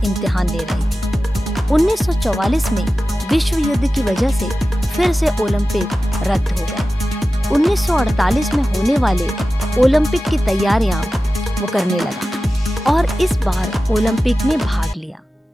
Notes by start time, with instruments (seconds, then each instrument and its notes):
Already playing: string section G#4 D#5 G#5 B5
0.05 sub bass G#1, synth arpeggio sound G#3, closed hi-hat, open hi-hat, shaker
0.16 synth arpeggio sound G#3, closed hi-hat, shaker
0.26 kick, closed hi-hat, shaker
0.37 sub bass G#1, synth arpeggio sound G#3, closed hi-hat
0.48 sub bass G#1, synth arpeggio sound G#3, closed hi-hat, open hi-hat, shaker
0.59 cross-stick, closed hi-hat, shaker
0.70 synth arpeggio sound G#3, kick, snare, clap, closed hi-hat, shaker
0.81 sub bass G#1, synth arpeggio sound G#3, snare, closed hi-hat, shaker
0.92 sub bass G#1, closed hi-hat, open hi-hat, shaker
1.03 sub bass G#1, synth arpeggio sound G#3, closed hi-hat, shaker
1.13 synth arpeggio sound G#3, kick, closed hi-hat, shaker
1.24 sub bass G#1, cross-stick, closed hi-hat, shaker
1.35 sub bass G#1, synth arpeggio sound G#3, kick, snare, closed hi-hat, open hi-hat, shaker
1.46 synth arpeggio sound G#3, snare, closed hi-hat, shaker
1.57 kick, snare, clap, closed hi-hat, shaker
1.68 sub bass G#1, synth arpeggio sound G#3, closed hi-hat, shaker
1.78 sub bass G#1, synth arpeggio sound G#3, closed hi-hat, open hi-hat, shaker
1.90 closed hi-hat, shaker
2.00 synth arpeggio sound G#3, kick, closed hi-hat, shaker
2.11 sub bass G#1, synth arpeggio sound G#3, closed hi-hat
2.22 sub bass G#1, closed hi-hat, open hi-hat, shaker
2.33 synth arpeggio sound G#3, cross-stick, closed hi-hat, shaker
2.44 synth arpeggio sound G#3, kick, snare, clap, closed hi-hat, shaker
2.55 sub bass G#1, closed hi-hat, shaker
2.65 sub bass G#1, synth arpeggio sound G#3, clap, closed hi-hat, open hi-hat, shaker
2.76 sub bass G#1, synth arpeggio sound G#3, closed hi-hat, shaker
2.87 kick, closed hi-hat, shaker
2.98 sub bass G#1, synth arpeggio sound G#3, cross-stick, closed hi-hat, shaker
3.09 sub bass G#1, synth arpeggio sound G#3, closed hi-hat, open hi-hat, shaker
3.20 snare, closed hi-hat, shaker
3.31 synth arpeggio sound G#3, kick, snare, clap, closed hi-hat, shaker
3.42 sub bass G#1, synth arpeggio sound G#3, closed hi-hat, shaker
3.52 sub bass G#1, closed hi-hat, open hi-hat, shaker
3.64 synth arpeggio sound G#3, closed hi-hat, shaker
3.74 synth arpeggio sound G#3, kick, closed hi-hat, shaker
3.85 sub bass G#1, closed hi-hat
3.96 sub bass G#1, synth arpeggio sound G#3, closed hi-hat, open hi-hat, shaker
4.07 synth arpeggio sound G#3, cross-stick, closed hi-hat, shaker
4.18 kick, snare, clap, closed hi-hat, shaker
4.29 sub bass G#1, synth arpeggio sound G#3, snare, closed hi-hat, shaker
4.39 sub bass G#1, synth arpeggio sound G#3, closed hi-hat, open hi-hat, shaker
4.50 sub bass G#1, cross-stick, closed hi-hat, shaker
4.61 synth arpeggio sound G#3, kick, closed hi-hat, shaker
4.72 sub bass G#1, synth arpeggio sound G#3, cross-stick, closed hi-hat, shaker
4.83 sub bass G#1, kick, snare, closed hi-hat, open hi-hat, shaker
4.94 synth arpeggio sound G#3, snare, closed hi-hat, shaker
5.04 synth arpeggio sound G#3, kick, snare, clap, closed hi-hat, shaker
5.16 sub bass G#1, closed hi-hat, shaker
5.26 sub bass G#1, synth arpeggio sound G#3, closed hi-hat, open hi-hat, shaker
5.37 synth arpeggio sound G#3, closed hi-hat, shaker
5.48 synth arpeggio sound G#3, kick, closed hi-hat, shaker
5.59 sub bass G#1, closed hi-hat
5.70 sub bass G#1, synth arpeggio sound G#3, closed hi-hat, open hi-hat, shaker
5.81 synth arpeggio sound G#3, cross-stick, closed hi-hat, shaker
5.91 kick, snare, clap, closed hi-hat, shaker
6.03 sub bass G#1, synth arpeggio sound G#3, closed hi-hat, shaker
6.13 sub bass G#1, synth arpeggio sound G#3, clap, closed hi-hat, open hi-hat, shaker
6.24 sub bass G#1, closed hi-hat, shaker
6.35 synth arpeggio sound G#3, kick, closed hi-hat, shaker
6.46 sub bass G#1, synth arpeggio sound G#3, string section C#6, cross-stick, closed hi-hat, shaker
6.57 sub bass G#1, closed hi-hat, open hi-hat, shaker
6.68 synth arpeggio sound G#3, snare, closed hi-hat, shaker
6.78 synth arpeggio sound G#3, kick, snare, clap, closed hi-hat, shaker
6.89 sub bass G#1, closed hi-hat, shaker
7.00 sub bass G#1, synth arpeggio sound G#3, closed hi-hat, open hi-hat, shaker
7.11 synth arpeggio sound G#3, closed hi-hat, shaker
7.22 kick, closed hi-hat, shaker
7.33 sub bass G#1, synth arpeggio sound G#3, closed hi-hat
7.44 sub bass G#1, synth arpeggio sound G#3, closed hi-hat, open hi-hat, shaker
7.55 cross-stick, closed hi-hat, shaker
7.65 synth arpeggio sound G#3, kick, snare, clap, closed hi-hat, shaker
7.76 sub bass G#1, synth arpeggio sound G#3, snare, closed hi-hat, shaker
7.87 sub bass G#1, closed hi-hat, open hi-hat, shaker
7.98 sub bass G#1, synth arpeggio sound G#3, closed hi-hat, shaker
8.09 synth arpeggio sound G#3, kick, closed hi-hat, shaker
8.20 sub bass G#1, cross-stick, closed hi-hat, shaker
8.31 sub bass G#1, synth arpeggio sound G#3, kick, snare, closed hi-hat, open hi-hat, shaker
8.42 synth arpeggio sound G#3, snare, closed hi-hat, shaker
8.52 kick, snare, clap, closed hi-hat, shaker
8.64 sub bass G#1, synth arpeggio sound G#3, closed hi-hat, shaker
8.74 sub bass G#1, synth arpeggio sound G#3, closed hi-hat, open hi-hat, shaker
8.85 closed hi-hat, shaker
8.96 synth arpeggio sound G#3, kick, closed hi-hat, shaker
9.07 sub bass G#1, synth arpeggio sound G#3, closed hi-hat
9.18 sub bass G#1, closed hi-hat, open hi-hat, shaker
9.29 synth arpeggio sound G#3, cross-stick, closed hi-hat, shaker
9.39 synth arpeggio sound G#3, kick, snare, clap, closed hi-hat, shaker
9.51 sub bass G#1, closed hi-hat, shaker
9.61 sub bass G#1, synth arpeggio sound G#3, clap, closed hi-hat, open hi-hat, shaker
9.72 sub bass G#1, synth arpeggio sound G#3, closed hi-hat, shaker
9.83 kick, closed hi-hat, shaker
9.94 sub bass G#1, synth arpeggio sound G#3, cross-stick, closed hi-hat, shaker
10.05 sub bass G#1, synth arpeggio sound G#3, closed hi-hat, open hi-hat, shaker
10.16 snare, closed hi-hat, shaker
10.26 synth arpeggio sound G#3, kick, snare, clap, closed hi-hat, shaker
10.38 sub bass G#1, synth arpeggio sound G#3, closed hi-hat, shaker
10.48 sub bass G#1, open hi-hat, shaker
10.59 synth arpeggio sound G#3, closed hi-hat, shaker
10.70 synth arpeggio sound G#3, kick, closed hi-hat, shaker
10.81 sub bass G#1, closed hi-hat, shaker
10.92 sub bass G#1, synth arpeggio sound G#3, closed hi-hat, open hi-hat, shaker
11.03 synth arpeggio sound G#3, cross-stick, closed hi-hat, shaker
11.13 kick, snare, clap, closed hi-hat, shaker
11.24 sub bass G#1, synth arpeggio sound G#3, snare, closed hi-hat, shaker
11.35 sub bass G#1, synth arpeggio sound G#3, closed hi-hat, open hi-hat, shaker
11.46 sub bass G#1, cross-stick, closed hi-hat, shaker
11.57 synth arpeggio sound G#3, closed hi-hat, shaker
11.68 synth arpeggio sound G#3, cross-stick, closed hi-hat, shaker
11.79 snare, clap, closed hi-hat, open hi-hat, shaker
11.90 synth arpeggio sound G#3, snare, closed hi-hat, shaker
12.00 synth arpeggio sound G#3, snare, clap, closed hi-hat, shaker
12.11 snare, closed hi-hat, shaker
12.22 synth arpeggio sound G#3, snare, closed hi-hat, open hi-hat, shaker
12.33 synth arpeggio sound G#3, snare, closed hi-hat, shaker
12.44 synth arpeggio sound G#3, kick, closed hi-hat, crash, ride, shaker
12.55 sub bass G#1, closed hi-hat
12.65 sub bass G#1, synth arpeggio sound G#3, closed hi-hat, open hi-hat, ride, shaker
12.77 synth arpeggio sound G#3, cross-stick, closed hi-hat, shaker
12.87 kick, snare, clap, closed hi-hat, ride, shaker
12.98 sub bass G#1, synth arpeggio sound G#3, closed hi-hat, shaker
13.09 sub bass G#1, synth arpeggio sound G#3, clap, closed hi-hat, open hi-hat, ride, shaker
13.20 sub bass G#1, closed hi-hat, shaker
13.31 synth arpeggio sound G#3, kick, closed hi-hat, ride, shaker
13.42 sub bass G#1, synth arpeggio sound G#3, string section B5, cross-stick, closed hi-hat, shaker
13.52 sub bass G#1, closed hi-hat, open hi-hat, ride, shaker
13.64 synth arpeggio sound G#3, snare, closed hi-hat, shaker
13.74 synth arpeggio sound G#3, kick, snare, clap, closed hi-hat, ride, shaker
13.85 sub bass G#1, closed hi-hat, shaker
13.96 sub bass G#1, synth arpeggio sound G#3, closed hi-hat, open hi-hat, ride, shaker
14.07 synth arpeggio sound G#3, closed hi-hat, shaker
14.18 kick, closed hi-hat, ride, shaker
14.29 sub bass G#1, synth arpeggio sound G#3, closed hi-hat
14.39 sub bass G#1, synth arpeggio sound G#3, closed hi-hat, open hi-hat, ride, shaker
14.51 cross-stick, closed hi-hat, shaker
14.61 synth arpeggio sound G#3, kick, snare, clap, closed hi-hat, ride, shaker
14.72 sub bass G#1, synth arpeggio sound G#3, snare, closed hi-hat, shaker
14.83 sub bass G#1, closed hi-hat, open hi-hat, ride, shaker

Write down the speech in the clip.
इम्तिहान ले रही थी। 1944 में विश्व युद्ध की वजह से फिर से ओलंपिक रद्द हो गए। 1948 में होने वाले ओलंपिक की तैयारियाँ वो करने लगा और इस बार ओलंपिक में भाग लिया।